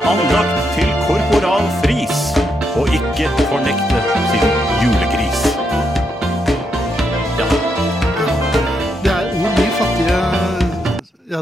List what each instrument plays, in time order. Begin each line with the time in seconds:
Already playing: french horn section C3 F3 A3 D4 F4, string section F4 F5
0.04 fingered electric bass G2, clean electric guitar C4 F4 A4 E5, open hi-hat
0.17 horn section F4 A4 C5, muted clean electric guitar stroke, snare
0.29 fingered electric bass F2, horn section D4 F4 A4, muted clean electric guitar stroke, kick, snare, clap, closed hi-hat
0.43 clean electric guitar C4 F4 A4 D5
0.56 fingered electric bass C#2, clean electric guitar C4 F4 A4 D5, open hi-hat
0.69 muted clean electric guitar stroke
0.81 fingered electric bass D2, clean electric guitar C4 F4 A4 D5, kick, closed hi-hat
1.07 fingered electric bass D2, muted clean electric guitar stroke, open hi-hat
1.20 clean electric guitar C4 F4 A4 E5
1.33 muted clean electric guitar stroke, kick, snare, clap, closed hi-hat
1.46 clean electric guitar C4 F4 A4 D5
1.58 fingered electric bass F2, clean electric guitar C4 F4 A4 D5, open hi-hat
1.71 muted clean electric guitar stroke
1.84 fingered electric bass D3, muted clean electric guitar stroke, kick, closed hi-hat
1.97 muted clean electric guitar stroke
2.09 fingered electric bass D3, clean electric guitar C4 F4 A4 D5, open hi-hat
2.22 fingered electric bass D2, muted clean electric guitar stroke
2.35 fingered electric bass F2, kick, snare, clap, closed hi-hat
2.49 fingered electric bass D2, muted clean electric guitar stroke
2.61 clean electric guitar C4 F4 A4 D5, open hi-hat
2.75 fingered electric bass D2, muted clean electric guitar stroke
2.87 fingered electric bass C2, french horn section F3 G3 A#3 F4, clean electric guitar A#3 F4 G4 C5, string section G4 G5, kick, closed hi-hat
3.00 horn section F4 G4 A#4
3.13 fingered electric bass C2, muted clean electric guitar stroke, open hi-hat
3.25 horn section A#3 C4 G4, clean electric guitar A#3 F4 G4 C5
3.38 muted clean electric guitar stroke, kick, snare, clap, closed hi-hat
3.52 clean electric guitar A#3 F4 G4 D5
3.63 fingered electric bass G2, clean electric guitar A#3 F4 G4 C5, open hi-hat
3.77 muted clean electric guitar stroke
3.89 horn section A#3 C4 G4, muted clean electric guitar stroke, kick, closed hi-hat
4.02 horn section F4 G4 A#4, muted clean electric guitar stroke
4.15 fingered electric bass F2, clean electric guitar A#3 F4 G4 D5, open hi-hat
4.29 horn section F4 G4 C5, muted clean electric guitar stroke, snare
4.41 fingered electric bass D2, horn section F4 G4 A#4, muted clean electric guitar stroke, kick, snare, clap, closed hi-hat
4.55 clean electric guitar A#3 F4 G4 C5
4.67 fingered electric bass B1, clean electric guitar A#3 F4 G4 C5, open hi-hat
4.82 muted clean electric guitar stroke
4.93 fingered electric bass C2, clean electric guitar A#3 F4 G4 C5, kick, closed hi-hat
5.19 fingered electric bass C2, muted clean electric guitar stroke, open hi-hat
5.33 clean electric guitar A#3 F4 G4 D5
5.44 muted clean electric guitar stroke, kick, snare, clap, closed hi-hat
5.58 clean electric guitar A#3 F4 G4 C5
5.69 fingered electric bass D2, clean electric guitar A#3 F4 G4 C5, open hi-hat
5.95 muted clean electric guitar stroke, kick, closed hi-hat
6.09 muted clean electric guitar stroke
6.22 fingered electric bass F2, clean electric guitar A#3 F4 G4 C5, open hi-hat
6.35 muted clean electric guitar stroke
6.47 fingered electric bass C3, string section F3 F4, kick, snare, clap, closed hi-hat
6.56 string section G3 G4, muted clean electric guitar stroke
6.64 string section A3 A4
6.73 fingered electric bass C2, clean electric guitar A#3 F4 G4 C5, string section A#3 A#4, open hi-hat
6.82 string section C4 C5
6.86 fingered electric bass A1, muted clean electric guitar stroke
6.91 string section D4 D5
6.98 fingered electric bass A#1, french horn section F3 C4 D4, clean electric guitar C4 E4 A4 D5, string section E4 E5, kick, closed hi-hat
7.12 horn section F4 A4 C5
7.24 fingered electric bass A#1, muted clean electric guitar stroke, open hi-hat
7.38 horn section A#3 F4 A#4, clean electric guitar C4 E4 A4 D5
7.51 muted clean electric guitar stroke, kick, snare, clap, closed hi-hat
7.63 clean electric guitar C4 E4 A4 E5
7.75 fingered electric bass F2, clean electric guitar C4 E4 A4 D5, open hi-hat
7.89 muted clean electric guitar stroke
8.01 horn section A#3 F4 A#4, muted clean electric guitar stroke, kick, closed hi-hat
8.14 horn section A3 F4 A4, muted clean electric guitar stroke
8.26 fingered electric bass D2, clean electric guitar C4 E4 A4 E5, open hi-hat
8.40 horn section F4 A4 C5, muted clean electric guitar stroke, snare
8.53 fingered electric bass C2, horn section A#3 F4 A#4, muted clean electric guitar stroke, kick, snare, clap, closed hi-hat
8.67 clean electric guitar C4 E4 A4 D5
8.79 fingered electric bass F#1, clean electric guitar C4 E4 A4 D5, open hi-hat
8.92 muted clean electric guitar stroke
9.05 fingered electric bass G1, french horn section D3 F3 G3 A#3 F4, clean electric guitar A#3 F4 G4 D5, string section D4 D5, kick, closed hi-hat
9.32 fingered electric bass G1, muted clean electric guitar stroke, open hi-hat
9.44 clean electric guitar A#3 F4 G4 E5
9.57 kick, snare, clap, closed hi-hat
9.70 clean electric guitar A#3 F4 G4 D5
9.82 fingered electric bass A#1, clean electric guitar A#3 F4 G4 D5, open hi-hat
9.95 muted clean electric guitar stroke
10.08 muted clean electric guitar stroke, kick, closed hi-hat
10.20 fingered electric bass D2, muted clean electric guitar stroke
10.33 fingered electric bass F2, clean electric guitar A#3 F4 G4 D5, open hi-hat
10.47 fingered electric bass F1, muted clean electric guitar stroke
10.61 kick, high tom
10.72 fingered electric bass E1, muted clean electric guitar stroke
10.85 fingered electric bass F1, clean electric guitar A#3 F4 G4 D5, mid tom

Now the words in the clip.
andakt til korporal Fris, og ikke fornekte sin julegris. Ja. ja. Det er, ord blir fattige Ja,